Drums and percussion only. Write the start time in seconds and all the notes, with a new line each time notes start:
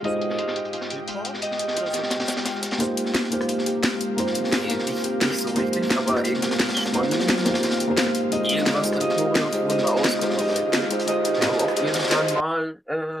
0.04 closed hi-hat
0.21 closed hi-hat
0.30 snare
0.38 closed hi-hat
0.48 snare
0.56 closed hi-hat
0.65 closed hi-hat
0.73 closed hi-hat
0.81 snare
0.90 closed hi-hat
1.08 closed hi-hat
1.25 closed hi-hat
1.34 snare
1.42 closed hi-hat
1.51 snare
1.59 closed hi-hat
1.68 snare
1.76 closed hi-hat
1.85 snare
1.93 snare, closed hi-hat
2.03 snare
2.10 snare, closed hi-hat
2.20 snare, closed hi-hat
2.28 snare, closed hi-hat
2.37 snare, closed hi-hat
2.45 snare, closed hi-hat
2.55 snare
2.63 snare, closed hi-hat
2.71 snare, closed hi-hat
2.80 closed hi-hat
2.97 closed hi-hat
3.06 snare
3.15 snare, closed hi-hat
3.24 snare
3.32 closed hi-hat
3.41 cross-stick, closed hi-hat
3.49 closed hi-hat
3.58 snare
3.66 closed hi-hat
3.83 snare, closed hi-hat
4.01 closed hi-hat
4.18 closed hi-hat
4.27 snare
4.34 closed hi-hat
4.44 snare
4.52 snare, closed hi-hat
4.62 snare
4.70 snare, closed hi-hat
4.79 snare
4.87 closed hi-hat, open hi-hat
4.96 snare
5.04 closed hi-hat
5.21 snare, closed hi-hat
5.30 cross-stick, snare
5.38 closed hi-hat
5.47 closed hi-hat
5.56 closed hi-hat
5.73 closed hi-hat
5.82 snare
5.90 snare, closed hi-hat
5.99 snare
6.07 closed hi-hat
6.16 cross-stick, closed hi-hat
6.24 closed hi-hat
6.34 snare
6.42 snare, closed hi-hat
6.51 snare, closed hi-hat
6.59 snare, closed hi-hat
6.69 snare, closed hi-hat
6.77 snare, closed hi-hat
6.85 snare, closed hi-hat
6.93 closed hi-hat
7.03 snare
7.11 snare, closed hi-hat
7.20 snare, closed hi-hat
7.28 snare, closed hi-hat
7.37 snare, closed hi-hat
7.45 snare, closed hi-hat
7.54 snare, closed hi-hat
7.63 snare, closed hi-hat
7.71 snare, closed hi-hat
7.80 closed hi-hat
7.97 snare, closed hi-hat
8.06 cross-stick, snare
8.15 closed hi-hat
8.32 closed hi-hat
8.49 closed hi-hat
8.58 snare
8.66 snare, closed hi-hat
8.75 snare
8.83 closed hi-hat
8.93 cross-stick, closed hi-hat
9.00 closed hi-hat
9.09 snare
9.18 closed hi-hat
9.35 snare, closed hi-hat
9.53 closed hi-hat
9.70 closed hi-hat
9.78 snare
9.87 closed hi-hat
9.96 snare
10.04 snare, closed hi-hat
10.14 snare
10.21 snare, closed hi-hat
10.30 snare
10.38 closed hi-hat, open hi-hat
10.48 snare
10.56 closed hi-hat
10.73 snare, closed hi-hat
10.82 cross-stick, snare
10.91 closed hi-hat
11.00 closed hi-hat
11.07 closed hi-hat
11.25 closed hi-hat
11.34 snare
11.41 snare, closed hi-hat
11.52 snare
11.59 closed hi-hat
11.68 cross-stick, closed hi-hat
11.76 closed hi-hat
11.86 snare
11.94 snare, closed hi-hat
11.99 snare, closed hi-hat
12.03 snare, closed hi-hat
12.07 snare, closed hi-hat
12.11 snare, closed hi-hat
12.28 closed hi-hat